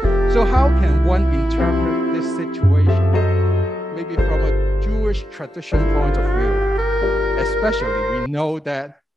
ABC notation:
X:1
M:4/4
L:1/16
Q:1/4=58
K:Gdor
V:1 name="Grand piano"
[F,CGAe]4 z2 [F,CGAc]3 z2 [F,CGAe] [^F,^FAc^d]3 z | [G,DFABc]4 z2 [G,DFABc]3 z2 [G,DFGBd]3 z2 |]
V:2 name="Duduk"
G2 E E8 z4 z | z6 E F G2 B4 c2 |]
V:3 name="808-style bass" clef=bass
F,,,2 C,,3 A,,, C,, z3 ^F,,4 z2 | G,,,4 z2 G,,,8- G,,,2 |]